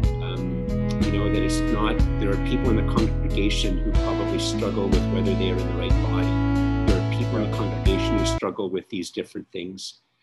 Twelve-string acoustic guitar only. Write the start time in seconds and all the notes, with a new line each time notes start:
3.94 A2 A3 B3 C#4 E4
4.26 B3 C#4 E4
4.60 A3 B3 C#4 E4
4.92 A2 A3 B3 C#4 E4
5.24 A3 B3 C#4 E4
5.57 B3 C#4 E4
5.89 A2 A3 B3 C#4 E4
6.22 B3 C#4 E4
6.55 A3 B3 C#4 E4
6.88 A2 A3 B3 C#4 E4
7.20 A3 B3 C#4 E4
7.52 B3 C#4 E4
7.85 A2 A3 C#4 E4 F#4
8.18 C#4 E4 F#4